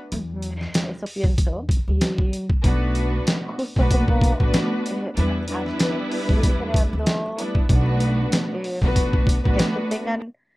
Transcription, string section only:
2.64 3.52 A3 loud
2.64 3.52 B3 medium
2.64 3.53 D4 medium
2.64 3.53 F#4 medium
2.64 3.53 B4 loud
3.78 4.35 A3 medium
3.78 4.35 B3 medium
3.78 4.35 D4 medium
3.78 4.35 F#4 medium
3.78 4.35 B4 loud
4.39 4.97 A3 loud
4.39 4.97 B3 medium
4.39 4.97 D4 medium
4.39 4.97 F#4 medium
4.39 4.97 B4 loud
5.16 5.46 G3 medium
5.16 5.46 B3 medium
5.16 5.46 D4 medium
5.16 5.46 E4 medium
5.16 5.46 B4 loud
5.48 7.24 G3 loud
5.48 7.24 B3 medium
5.48 7.24 D4 medium
5.48 7.24 E4 loud
5.48 7.25 B4 loud
7.37 7.67 G3 medium
7.37 7.67 B3 medium
7.37 7.67 D4 medium
7.37 7.67 E4 medium
7.37 7.68 B4 medium
7.70 8.58 A3 loud
7.70 8.58 B3 medium
7.70 8.58 D4 medium
7.70 8.58 F#4 loud
7.70 8.58 B4 loud
8.83 9.40 A3 medium
8.83 9.40 B3 medium
8.83 9.40 D4 medium
8.83 9.40 F#4 medium
8.83 9.40 B4 loud
9.44 10.02 A3 loud
9.44 10.02 B3 medium
9.44 10.02 D4 medium
9.44 10.02 F#4 medium
9.44 10.03 B4 loud

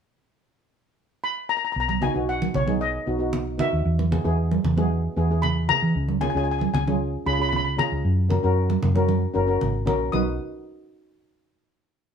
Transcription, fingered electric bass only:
1.76 2.08 B1 medium
2.16 2.47 B1 medium
2.55 2.97 B1 medium
3.07 3.60 B1 medium
3.73 3.83 D#2 medium
3.85 4.17 E2 medium
4.25 4.57 E2 medium
4.64 5.06 E2 medium
5.17 5.70 E2 medium
5.82 5.93 E3 medium
5.96 6.27 C#2 medium
6.35 6.66 C#2 medium
6.74 7.16 C#2 medium
7.26 7.79 C#2 medium
7.92 8.02 C#2 medium
8.05 8.36 F#2 medium
8.44 8.75 F#2 medium
8.83 9.25 F#2 medium
9.35 9.59 F#1 medium
9.62 9.85 G#1 medium
9.87 10.11 A#1 medium
10.13 10.38 B1 medium

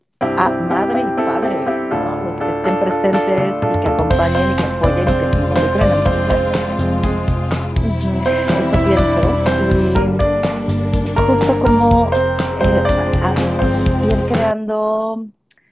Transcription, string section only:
4.12 7.73 G#3 medium
4.12 7.73 C4 medium
4.12 7.73 F4 medium
7.77 11.87 G3 medium
7.77 9.94 C4 medium
7.77 9.94 E4 medium
9.96 11.89 A#3 medium
9.96 11.89 D4 medium
11.92 14.51 F3 medium
11.92 14.51 G#3 medium
11.92 14.51 C4 medium

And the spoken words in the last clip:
a madre y padre, ¿no? Los que estén presentes y que acompañen y que apoyen y que se involucren emocionalmente. Eso pienso. Y justo como eh, ir creando